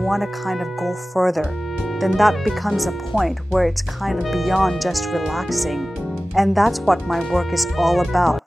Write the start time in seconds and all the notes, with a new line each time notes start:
Already playing: B2 B4
1.35 G#2 G#4
1.43 D#2 A#4, ride
1.48 A#2
1.78 G#2 D#3 G#3 C#4 F#4 A#4, hi-hat pedal, ride
2.00 ride
2.13 F#2 D#3 D#5, ride
2.35 C#3 C#5
2.47 F2 B2 B4, hi-hat pedal, ride
2.69 A#2 D#3 G#3 C#4 F#4 G#4 A#4, snare, ride
2.82 D#2, ride
2.94 C#2
3.05 A#1, snare
3.17 C#2, hi-hat pedal, ride
3.52 F#1, ride
3.86 B1, snare, hi-hat pedal, ride
4.08 A#2 F3 D#4 G#4 B4, kick
4.20 A#1 D#3 D#5, ride
4.44 snare
4.56 C#2 D#3 D#5, hi-hat pedal, ride
4.68 snare
4.80 muted upright bass stroke, snare
4.91 D#2 G#2 G#4, ride
5.26 C#2, hi-hat pedal, ride
5.48 A#2 F3 D#4 G#4 A#4, ride
5.61 D#2, ride
5.83 muted upright bass stroke
5.96 F2 D#3 G#3 C#4 F#4 A#4, hi-hat pedal, ride
6.17 ride
6.31 F#2, ride
6.65 D#2 D#3 G#3 C#4 F#4 A#4, hi-hat pedal, ride
6.87 G#2 G#4, ride
6.99 C#2 A#2 A#4, ride
7.11 snare
7.21 snare, ride
7.34 E2, hi-hat pedal
7.69 D#2 D#3, ride
7.74 D#5
7.92 C#3 C#5, kick
8.04 B1 B2 B4, hi-hat pedal, ride
8.26 G#2 E3 A#3 D#4 G#4 C#5, kick, ride
8.30 G#4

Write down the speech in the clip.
want to kind of go further. Then that becomes a point where it's kind of beyond just relaxing. And that's what my work is all about